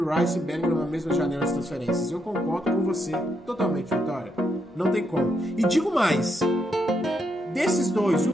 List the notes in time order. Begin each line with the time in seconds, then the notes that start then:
0.16 F3 A#3 C#4 F4
0.63 F3 A#3 C#4 F4
1.10 F3 A#3 C#4 F4
1.41 F3 A#3 C#4 F4
1.88 F3 A#3 C#4 F4
2.35 F3 A#3 C#4 F4
2.66 F#3 A#3 D#4 F4
3.13 F#3 A#3 D#4 F4
3.60 F#3 A#3 D#4 F4
3.91 F#3 A#3 D#4 F4
4.38 F#3 A#3 D#4 F4
4.85 F#3 A#3 D#4 F4
5.16 F3 A3 C4 F4
5.63 F3 A3 C4 F4
6.10 F3 A3 C4 F4
6.41 F3 A3 C4 F4 A4 C5
6.73 F4 A4
6.88 F3 A3 C4 F4
7.04 C4 D#4
7.20 F4
7.66 F#3 A#3 D#4 F4, swell
8.13 F#3 A#3 D#4 F4